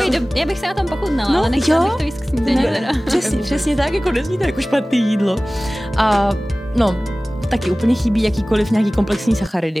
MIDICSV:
0, 0, Header, 1, 7, 480
1, 0, Start_track
1, 0, Key_signature, 0, "minor"
1, 0, Tempo, 375000
1, 1116, Time_signature, 4, 2, 24, 8
1, 12124, End_track
2, 0, Start_track
2, 0, Title_t, "Harp"
2, 0, Program_c, 0, 46
2, 0, Note_on_c, 0, 69, 83
2, 0, Note_on_c, 0, 72, 85
2, 0, Note_on_c, 0, 74, 79
2, 0, Note_on_c, 0, 76, 85
2, 393, Note_off_c, 0, 74, 0
2, 398, Note_on_c, 0, 74, 78
2, 446, Note_off_c, 0, 76, 0
2, 638, Note_off_c, 0, 72, 0
2, 643, Note_on_c, 0, 72, 80
2, 1114, Note_on_c, 0, 71, 109
2, 1191, Note_off_c, 0, 72, 0
2, 1357, Note_on_c, 0, 72, 89
2, 1433, Note_off_c, 0, 71, 0
2, 1824, Note_off_c, 0, 74, 0
2, 1829, Note_on_c, 0, 74, 77
2, 2003, Note_off_c, 0, 69, 0
2, 2066, Note_off_c, 0, 72, 0
2, 2071, Note_on_c, 0, 72, 88
2, 2316, Note_on_c, 0, 71, 79
2, 2392, Note_off_c, 0, 72, 0
2, 3031, Note_on_c, 0, 69, 84
2, 3268, Note_off_c, 0, 71, 0
2, 3273, Note_on_c, 0, 71, 78
2, 3520, Note_on_c, 0, 72, 81
2, 3597, Note_off_c, 0, 71, 0
2, 4193, Note_off_c, 0, 74, 0
2, 4245, Note_on_c, 0, 74, 83
2, 4472, Note_off_c, 0, 72, 0
2, 4477, Note_on_c, 0, 72, 83
2, 4956, Note_on_c, 0, 71, 111
2, 5033, Note_off_c, 0, 72, 0
2, 5194, Note_on_c, 0, 72, 85
2, 5271, Note_off_c, 0, 71, 0
2, 5669, Note_off_c, 0, 74, 0
2, 5674, Note_on_c, 0, 74, 78
2, 5842, Note_off_c, 0, 69, 0
2, 5921, Note_on_c, 0, 76, 84
2, 6270, Note_off_c, 0, 74, 0
2, 6275, Note_on_c, 0, 74, 77
2, 6399, Note_off_c, 0, 72, 0
2, 6404, Note_on_c, 0, 72, 82
2, 6639, Note_on_c, 0, 71, 75
2, 6716, Note_off_c, 0, 72, 0
2, 6873, Note_on_c, 0, 69, 85
2, 7110, Note_off_c, 0, 71, 0
2, 7115, Note_on_c, 0, 71, 86
2, 7361, Note_on_c, 0, 72, 89
2, 7437, Note_off_c, 0, 71, 0
2, 8073, Note_off_c, 0, 74, 0
2, 8078, Note_on_c, 0, 74, 79
2, 8126, Note_off_c, 0, 76, 0
2, 8319, Note_off_c, 0, 72, 0
2, 8324, Note_on_c, 0, 72, 84
2, 8795, Note_on_c, 0, 71, 106
2, 8871, Note_off_c, 0, 72, 0
2, 9037, Note_on_c, 0, 72, 91
2, 9114, Note_off_c, 0, 71, 0
2, 9504, Note_off_c, 0, 74, 0
2, 9509, Note_on_c, 0, 74, 80
2, 9684, Note_off_c, 0, 69, 0
2, 9747, Note_off_c, 0, 72, 0
2, 9752, Note_on_c, 0, 72, 90
2, 9996, Note_on_c, 0, 71, 81
2, 10073, Note_off_c, 0, 72, 0
2, 10711, Note_on_c, 0, 69, 88
2, 10948, Note_off_c, 0, 71, 0
2, 10953, Note_on_c, 0, 71, 78
2, 11202, Note_on_c, 0, 72, 87
2, 11279, Note_off_c, 0, 71, 0
2, 11873, Note_off_c, 0, 74, 0
2, 11925, Note_on_c, 0, 74, 86
2, 12124, Note_off_c, 0, 69, 0
2, 12124, Note_off_c, 0, 72, 0
2, 12124, Note_off_c, 0, 74, 0
2, 12124, End_track
3, 0, Start_track
3, 0, Title_t, "Tine electric piano"
3, 0, Program_c, 1, 4
3, 0, Control_c, 1, 64, 127
3, 0, Note_on_c, 1, 48, 73
3, 0, Note_on_c, 1, 57, 75
3, 0, Note_on_c, 1, 64, 70
3, 0, Note_on_c, 1, 69, 78
3, 210, Note_off_c, 1, 48, 0
3, 222, Note_off_c, 1, 57, 0
3, 235, Note_off_c, 1, 64, 0
3, 247, Note_off_c, 1, 69, 0
3, 358, Note_on_c, 1, 48, 74
3, 383, Note_on_c, 1, 57, 73
3, 408, Note_on_c, 1, 64, 73
3, 433, Note_on_c, 1, 69, 85
3, 847, Note_off_c, 1, 48, 0
3, 860, Note_off_c, 1, 57, 0
3, 872, Note_off_c, 1, 64, 0
3, 884, Note_off_c, 1, 69, 0
3, 1077, Note_on_c, 1, 48, 103
3, 1102, Note_on_c, 1, 57, 103
3, 1127, Note_on_c, 1, 64, 93
3, 1152, Note_on_c, 1, 69, 115
3, 1567, Note_off_c, 1, 48, 0
3, 1579, Note_off_c, 1, 57, 0
3, 1592, Note_off_c, 1, 64, 0
3, 1604, Note_off_c, 1, 69, 0
3, 1797, Note_on_c, 1, 48, 73
3, 1822, Note_on_c, 1, 57, 68
3, 1847, Note_on_c, 1, 64, 73
3, 1872, Note_on_c, 1, 69, 82
3, 2130, Note_off_c, 1, 48, 0
3, 2143, Note_off_c, 1, 57, 0
3, 2155, Note_off_c, 1, 64, 0
3, 2168, Note_off_c, 1, 69, 0
3, 2279, Note_on_c, 1, 48, 77
3, 2303, Note_on_c, 1, 57, 70
3, 2328, Note_on_c, 1, 64, 73
3, 2353, Note_on_c, 1, 69, 80
3, 2767, Note_off_c, 1, 48, 0
3, 2780, Note_off_c, 1, 57, 0
3, 2792, Note_off_c, 1, 64, 0
3, 2805, Note_off_c, 1, 69, 0
3, 3002, Note_on_c, 1, 48, 110
3, 3027, Note_on_c, 1, 57, 97
3, 3051, Control_c, 1, 64, 0
3, 3052, Note_on_c, 1, 64, 93
3, 3077, Note_on_c, 1, 69, 105
3, 3255, Note_off_c, 1, 48, 0
3, 3267, Note_off_c, 1, 57, 0
3, 3279, Note_off_c, 1, 64, 0
3, 3292, Note_off_c, 1, 69, 0
3, 3308, Control_c, 1, 64, 127
3, 3360, Note_on_c, 1, 48, 69
3, 3385, Note_on_c, 1, 57, 64
3, 3410, Note_on_c, 1, 64, 65
3, 3435, Note_on_c, 1, 69, 80
3, 3613, Note_off_c, 1, 48, 0
3, 3626, Note_off_c, 1, 57, 0
3, 3638, Note_off_c, 1, 64, 0
3, 3651, Note_off_c, 1, 69, 0
3, 3721, Note_on_c, 1, 48, 77
3, 3746, Note_on_c, 1, 57, 65
3, 3771, Note_on_c, 1, 64, 67
3, 3796, Note_on_c, 1, 69, 80
3, 4052, Note_off_c, 1, 48, 0
3, 4065, Note_off_c, 1, 57, 0
3, 4077, Note_off_c, 1, 64, 0
3, 4089, Note_off_c, 1, 69, 0
3, 4201, Note_on_c, 1, 48, 76
3, 4226, Note_on_c, 1, 57, 64
3, 4251, Note_on_c, 1, 64, 70
3, 4275, Note_on_c, 1, 69, 87
3, 4689, Note_off_c, 1, 48, 0
3, 4701, Note_off_c, 1, 57, 0
3, 4714, Note_off_c, 1, 64, 0
3, 4726, Note_off_c, 1, 69, 0
3, 4915, Note_on_c, 1, 48, 101
3, 4940, Note_on_c, 1, 57, 90
3, 4965, Note_on_c, 1, 64, 90
3, 4990, Note_on_c, 1, 69, 109
3, 5406, Note_off_c, 1, 48, 0
3, 5418, Note_off_c, 1, 57, 0
3, 5431, Note_off_c, 1, 64, 0
3, 5443, Note_off_c, 1, 69, 0
3, 5638, Note_on_c, 1, 48, 75
3, 5663, Note_on_c, 1, 57, 70
3, 5688, Note_on_c, 1, 64, 70
3, 5713, Note_on_c, 1, 69, 88
3, 5971, Note_off_c, 1, 48, 0
3, 5983, Note_off_c, 1, 57, 0
3, 5996, Note_off_c, 1, 64, 0
3, 6008, Note_off_c, 1, 69, 0
3, 6116, Note_on_c, 1, 48, 81
3, 6141, Note_on_c, 1, 57, 72
3, 6166, Note_on_c, 1, 64, 74
3, 6191, Note_on_c, 1, 69, 84
3, 6606, Note_off_c, 1, 48, 0
3, 6619, Note_off_c, 1, 57, 0
3, 6631, Note_off_c, 1, 64, 0
3, 6644, Note_off_c, 1, 69, 0
3, 6839, Note_on_c, 1, 48, 97
3, 6864, Note_on_c, 1, 57, 92
3, 6889, Note_on_c, 1, 64, 99
3, 6890, Control_c, 1, 64, 0
3, 6914, Note_on_c, 1, 69, 120
3, 7093, Note_off_c, 1, 48, 0
3, 7102, Control_c, 1, 64, 127
3, 7105, Note_off_c, 1, 57, 0
3, 7118, Note_off_c, 1, 64, 0
3, 7130, Note_off_c, 1, 69, 0
3, 7195, Note_on_c, 1, 48, 69
3, 7220, Note_on_c, 1, 57, 72
3, 7244, Note_on_c, 1, 64, 69
3, 7269, Note_on_c, 1, 69, 74
3, 7451, Note_off_c, 1, 48, 0
3, 7463, Note_off_c, 1, 57, 0
3, 7475, Note_off_c, 1, 64, 0
3, 7488, Note_off_c, 1, 69, 0
3, 7556, Note_on_c, 1, 48, 77
3, 7581, Note_on_c, 1, 57, 73
3, 7606, Note_on_c, 1, 64, 69
3, 7631, Note_on_c, 1, 69, 78
3, 7890, Note_off_c, 1, 48, 0
3, 7902, Note_off_c, 1, 57, 0
3, 7914, Note_off_c, 1, 64, 0
3, 7927, Note_off_c, 1, 69, 0
3, 8037, Note_on_c, 1, 48, 74
3, 8062, Note_on_c, 1, 57, 73
3, 8087, Note_on_c, 1, 64, 76
3, 8112, Note_on_c, 1, 69, 90
3, 8527, Note_off_c, 1, 48, 0
3, 8539, Note_off_c, 1, 57, 0
3, 8552, Note_off_c, 1, 64, 0
3, 8564, Note_off_c, 1, 69, 0
3, 8758, Note_on_c, 1, 48, 104
3, 8782, Note_on_c, 1, 57, 106
3, 8807, Note_on_c, 1, 64, 94
3, 8832, Note_on_c, 1, 69, 123
3, 9247, Note_off_c, 1, 48, 0
3, 9259, Note_off_c, 1, 57, 0
3, 9272, Note_off_c, 1, 64, 0
3, 9284, Note_off_c, 1, 69, 0
3, 9477, Note_on_c, 1, 48, 74
3, 9502, Note_on_c, 1, 57, 69
3, 9527, Note_on_c, 1, 64, 71
3, 9552, Note_on_c, 1, 69, 85
3, 9810, Note_off_c, 1, 48, 0
3, 9823, Note_off_c, 1, 57, 0
3, 9835, Note_off_c, 1, 64, 0
3, 9848, Note_off_c, 1, 69, 0
3, 9959, Note_on_c, 1, 48, 79
3, 9983, Note_on_c, 1, 57, 73
3, 10008, Note_on_c, 1, 64, 72
3, 10033, Note_on_c, 1, 69, 81
3, 10447, Note_off_c, 1, 48, 0
3, 10460, Note_off_c, 1, 57, 0
3, 10472, Note_off_c, 1, 64, 0
3, 10485, Note_off_c, 1, 69, 0
3, 10682, Note_on_c, 1, 48, 108
3, 10707, Note_on_c, 1, 57, 97
3, 10731, Control_c, 1, 64, 0
3, 10732, Note_on_c, 1, 64, 92
3, 10756, Note_on_c, 1, 69, 108
3, 10934, Note_off_c, 1, 48, 0
3, 10947, Note_off_c, 1, 57, 0
3, 10948, Control_c, 1, 64, 127
3, 10959, Note_off_c, 1, 64, 0
3, 10971, Note_off_c, 1, 69, 0
3, 11039, Note_on_c, 1, 48, 69
3, 11064, Note_on_c, 1, 57, 68
3, 11089, Note_on_c, 1, 64, 65
3, 11114, Note_on_c, 1, 69, 80
3, 11293, Note_off_c, 1, 48, 0
3, 11306, Note_off_c, 1, 57, 0
3, 11318, Note_off_c, 1, 64, 0
3, 11330, Note_off_c, 1, 69, 0
3, 11400, Note_on_c, 1, 48, 78
3, 11424, Note_on_c, 1, 57, 64
3, 11449, Note_on_c, 1, 64, 71
3, 11474, Note_on_c, 1, 69, 80
3, 11731, Note_off_c, 1, 48, 0
3, 11744, Note_off_c, 1, 57, 0
3, 11756, Note_off_c, 1, 64, 0
3, 11769, Note_off_c, 1, 69, 0
3, 11880, Note_on_c, 1, 48, 83
3, 11905, Note_on_c, 1, 57, 68
3, 11930, Note_on_c, 1, 64, 73
3, 11955, Note_on_c, 1, 69, 91
3, 12124, Note_off_c, 1, 48, 0
3, 12124, Note_off_c, 1, 57, 0
3, 12124, Note_off_c, 1, 64, 0
3, 12124, Note_off_c, 1, 69, 0
3, 12124, End_track
4, 0, Start_track
4, 0, Title_t, "Analog synth pad"
4, 0, Program_c, 2, 89
4, 6876, Note_on_c, 2, 48, 82
4, 6876, Note_on_c, 2, 52, 78
4, 6876, Note_on_c, 2, 57, 74
4, 6876, Note_on_c, 2, 64, 88
4, 12124, Note_off_c, 2, 48, 0
4, 12124, Note_off_c, 2, 52, 0
4, 12124, Note_off_c, 2, 57, 0
4, 12124, Note_off_c, 2, 64, 0
4, 12124, End_track
5, 0, Start_track
5, 0, Title_t, "808-style bass"
5, 0, Program_c, 3, 38
5, 0, Note_on_c, 3, 33, 102
5, 377, Note_off_c, 3, 33, 0
5, 397, Note_on_c, 3, 33, 108
5, 742, Note_off_c, 3, 33, 0
5, 997, Note_on_c, 3, 33, 101
5, 1803, Note_off_c, 3, 33, 0
5, 1836, Note_on_c, 3, 40, 103
5, 2528, Note_off_c, 3, 40, 0
5, 2557, Note_on_c, 3, 33, 104
5, 2796, Note_on_c, 3, 35, 101
5, 2815, Note_off_c, 3, 33, 0
5, 2910, Note_off_c, 3, 35, 0
5, 2917, Note_on_c, 3, 33, 102
5, 3029, Note_off_c, 3, 33, 0
5, 3037, Note_on_c, 3, 33, 108
5, 3396, Note_on_c, 3, 45, 100
5, 3415, Note_off_c, 3, 33, 0
5, 3510, Note_off_c, 3, 45, 0
5, 3756, Note_on_c, 3, 33, 105
5, 3987, Note_off_c, 3, 33, 0
5, 4237, Note_on_c, 3, 33, 104
5, 4813, Note_off_c, 3, 33, 0
5, 4837, Note_on_c, 3, 33, 103
5, 5436, Note_on_c, 3, 45, 105
5, 5455, Note_off_c, 3, 33, 0
5, 5664, Note_off_c, 3, 45, 0
5, 5676, Note_on_c, 3, 33, 107
5, 5907, Note_off_c, 3, 33, 0
5, 6876, Note_on_c, 3, 33, 111
5, 7337, Note_off_c, 3, 33, 0
5, 7597, Note_on_c, 3, 33, 100
5, 8058, Note_off_c, 3, 33, 0
5, 8077, Note_on_c, 3, 33, 106
5, 8307, Note_off_c, 3, 33, 0
5, 8316, Note_on_c, 3, 33, 107
5, 8662, Note_off_c, 3, 33, 0
5, 8677, Note_on_c, 3, 33, 99
5, 9483, Note_off_c, 3, 33, 0
5, 9516, Note_on_c, 3, 40, 103
5, 10208, Note_off_c, 3, 40, 0
5, 10237, Note_on_c, 3, 33, 108
5, 10476, Note_on_c, 3, 35, 103
5, 10496, Note_off_c, 3, 33, 0
5, 10591, Note_off_c, 3, 35, 0
5, 10596, Note_on_c, 3, 33, 100
5, 10709, Note_off_c, 3, 33, 0
5, 10716, Note_on_c, 3, 33, 112
5, 11077, Note_on_c, 3, 45, 104
5, 11096, Note_off_c, 3, 33, 0
5, 11191, Note_off_c, 3, 45, 0
5, 11436, Note_on_c, 3, 33, 103
5, 11667, Note_off_c, 3, 33, 0
5, 11916, Note_on_c, 3, 33, 107
5, 12124, Note_off_c, 3, 33, 0
5, 12124, End_track
6, 0, Start_track
6, 0, Title_t, "Impact"
6, 0, Program_c, 4, 103
6, 6877, Note_on_c, 4, 60, 84
6, 8797, Note_off_c, 4, 60, 0
6, 12124, End_track
7, 0, Start_track
7, 0, Title_t, "Drums"
7, 157, Note_on_c, 9, 38, 122
7, 157, Note_on_c, 9, 42, 91
7, 172, Note_on_c, 9, 39, 95
7, 285, Note_off_c, 9, 38, 0
7, 285, Note_off_c, 9, 42, 0
7, 300, Note_off_c, 9, 39, 0
7, 397, Note_on_c, 9, 36, 92
7, 397, Note_on_c, 9, 42, 83
7, 525, Note_off_c, 9, 36, 0
7, 525, Note_off_c, 9, 42, 0
7, 636, Note_on_c, 9, 42, 66
7, 764, Note_off_c, 9, 42, 0
7, 997, Note_on_c, 9, 36, 98
7, 1116, Note_on_c, 9, 42, 83
7, 1125, Note_off_c, 9, 36, 0
7, 1244, Note_off_c, 9, 42, 0
7, 1356, Note_on_c, 9, 42, 74
7, 1484, Note_off_c, 9, 42, 0
7, 1596, Note_on_c, 9, 42, 78
7, 1724, Note_off_c, 9, 42, 0
7, 1836, Note_on_c, 9, 36, 92
7, 1836, Note_on_c, 9, 46, 58
7, 1964, Note_off_c, 9, 36, 0
7, 1964, Note_off_c, 9, 46, 0
7, 2077, Note_on_c, 9, 38, 116
7, 2077, Note_on_c, 9, 42, 89
7, 2091, Note_on_c, 9, 39, 98
7, 2205, Note_off_c, 9, 38, 0
7, 2205, Note_off_c, 9, 42, 0
7, 2219, Note_off_c, 9, 39, 0
7, 2317, Note_on_c, 9, 42, 83
7, 2445, Note_off_c, 9, 42, 0
7, 2557, Note_on_c, 9, 36, 114
7, 2557, Note_on_c, 9, 42, 73
7, 2685, Note_off_c, 9, 36, 0
7, 2685, Note_off_c, 9, 42, 0
7, 2797, Note_on_c, 9, 42, 70
7, 2917, Note_on_c, 9, 36, 99
7, 2925, Note_off_c, 9, 42, 0
7, 3036, Note_on_c, 9, 42, 87
7, 3037, Note_off_c, 9, 36, 0
7, 3037, Note_on_c, 9, 36, 107
7, 3164, Note_off_c, 9, 42, 0
7, 3165, Note_off_c, 9, 36, 0
7, 3276, Note_on_c, 9, 42, 76
7, 3404, Note_off_c, 9, 42, 0
7, 3517, Note_on_c, 9, 42, 79
7, 3645, Note_off_c, 9, 42, 0
7, 3756, Note_on_c, 9, 36, 96
7, 3756, Note_on_c, 9, 42, 81
7, 3884, Note_off_c, 9, 36, 0
7, 3884, Note_off_c, 9, 42, 0
7, 3997, Note_on_c, 9, 38, 121
7, 3997, Note_on_c, 9, 42, 88
7, 4012, Note_on_c, 9, 39, 97
7, 4125, Note_off_c, 9, 38, 0
7, 4125, Note_off_c, 9, 42, 0
7, 4140, Note_off_c, 9, 39, 0
7, 4237, Note_on_c, 9, 36, 95
7, 4237, Note_on_c, 9, 42, 79
7, 4365, Note_off_c, 9, 36, 0
7, 4365, Note_off_c, 9, 42, 0
7, 4477, Note_on_c, 9, 42, 68
7, 4605, Note_off_c, 9, 42, 0
7, 4837, Note_on_c, 9, 36, 95
7, 4957, Note_on_c, 9, 42, 84
7, 4965, Note_off_c, 9, 36, 0
7, 5085, Note_off_c, 9, 42, 0
7, 5196, Note_on_c, 9, 42, 47
7, 5317, Note_off_c, 9, 42, 0
7, 5317, Note_on_c, 9, 42, 78
7, 5437, Note_off_c, 9, 42, 0
7, 5437, Note_on_c, 9, 42, 77
7, 5565, Note_off_c, 9, 42, 0
7, 5676, Note_on_c, 9, 36, 96
7, 5677, Note_on_c, 9, 42, 81
7, 5804, Note_off_c, 9, 36, 0
7, 5805, Note_off_c, 9, 42, 0
7, 6877, Note_on_c, 9, 36, 105
7, 6877, Note_on_c, 9, 42, 88
7, 7005, Note_off_c, 9, 36, 0
7, 7005, Note_off_c, 9, 42, 0
7, 7117, Note_on_c, 9, 42, 77
7, 7177, Note_off_c, 9, 42, 0
7, 7177, Note_on_c, 9, 42, 70
7, 7236, Note_off_c, 9, 42, 0
7, 7236, Note_on_c, 9, 42, 56
7, 7297, Note_off_c, 9, 42, 0
7, 7297, Note_on_c, 9, 42, 45
7, 7357, Note_off_c, 9, 42, 0
7, 7357, Note_on_c, 9, 42, 80
7, 7485, Note_off_c, 9, 42, 0
7, 7597, Note_on_c, 9, 36, 94
7, 7597, Note_on_c, 9, 42, 83
7, 7725, Note_off_c, 9, 36, 0
7, 7725, Note_off_c, 9, 42, 0
7, 7837, Note_on_c, 9, 38, 120
7, 7837, Note_on_c, 9, 42, 93
7, 7852, Note_on_c, 9, 39, 97
7, 7965, Note_off_c, 9, 38, 0
7, 7965, Note_off_c, 9, 42, 0
7, 7980, Note_off_c, 9, 39, 0
7, 8077, Note_on_c, 9, 36, 94
7, 8077, Note_on_c, 9, 42, 83
7, 8205, Note_off_c, 9, 36, 0
7, 8205, Note_off_c, 9, 42, 0
7, 8317, Note_on_c, 9, 36, 114
7, 8317, Note_on_c, 9, 42, 68
7, 8445, Note_off_c, 9, 36, 0
7, 8445, Note_off_c, 9, 42, 0
7, 8677, Note_on_c, 9, 36, 96
7, 8797, Note_on_c, 9, 42, 86
7, 8805, Note_off_c, 9, 36, 0
7, 8925, Note_off_c, 9, 42, 0
7, 9037, Note_on_c, 9, 42, 77
7, 9165, Note_off_c, 9, 42, 0
7, 9277, Note_on_c, 9, 42, 81
7, 9405, Note_off_c, 9, 42, 0
7, 9517, Note_on_c, 9, 36, 97
7, 9517, Note_on_c, 9, 42, 82
7, 9645, Note_off_c, 9, 36, 0
7, 9645, Note_off_c, 9, 42, 0
7, 9757, Note_on_c, 9, 38, 121
7, 9757, Note_on_c, 9, 42, 93
7, 9772, Note_on_c, 9, 39, 94
7, 9885, Note_off_c, 9, 38, 0
7, 9885, Note_off_c, 9, 42, 0
7, 9900, Note_off_c, 9, 39, 0
7, 9997, Note_on_c, 9, 42, 84
7, 10125, Note_off_c, 9, 42, 0
7, 10236, Note_on_c, 9, 36, 117
7, 10237, Note_on_c, 9, 42, 74
7, 10364, Note_off_c, 9, 36, 0
7, 10365, Note_off_c, 9, 42, 0
7, 10477, Note_on_c, 9, 46, 79
7, 10597, Note_on_c, 9, 36, 98
7, 10605, Note_off_c, 9, 46, 0
7, 10716, Note_on_c, 9, 42, 88
7, 10717, Note_off_c, 9, 36, 0
7, 10717, Note_on_c, 9, 36, 109
7, 10844, Note_off_c, 9, 42, 0
7, 10845, Note_off_c, 9, 36, 0
7, 10957, Note_on_c, 9, 42, 77
7, 11017, Note_off_c, 9, 42, 0
7, 11017, Note_on_c, 9, 42, 69
7, 11077, Note_off_c, 9, 42, 0
7, 11077, Note_on_c, 9, 42, 56
7, 11137, Note_off_c, 9, 42, 0
7, 11137, Note_on_c, 9, 42, 44
7, 11197, Note_off_c, 9, 42, 0
7, 11197, Note_on_c, 9, 42, 78
7, 11325, Note_off_c, 9, 42, 0
7, 11436, Note_on_c, 9, 36, 94
7, 11436, Note_on_c, 9, 42, 81
7, 11564, Note_off_c, 9, 36, 0
7, 11564, Note_off_c, 9, 42, 0
7, 11676, Note_on_c, 9, 38, 122
7, 11676, Note_on_c, 9, 42, 93
7, 11691, Note_on_c, 9, 39, 96
7, 11804, Note_off_c, 9, 38, 0
7, 11804, Note_off_c, 9, 42, 0
7, 11819, Note_off_c, 9, 39, 0
7, 11916, Note_on_c, 9, 42, 82
7, 11917, Note_on_c, 9, 36, 95
7, 12044, Note_off_c, 9, 42, 0
7, 12045, Note_off_c, 9, 36, 0
7, 12124, End_track
0, 0, End_of_file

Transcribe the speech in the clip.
Jako, já bych se na tom pochutnala, no, ale nechtěla jo? bych to jíst k snídaní. Přesně, přesně tak, jako nezní to jako špatný jídlo. A no, taky úplně chybí jakýkoliv nějaký komplexní sacharidy.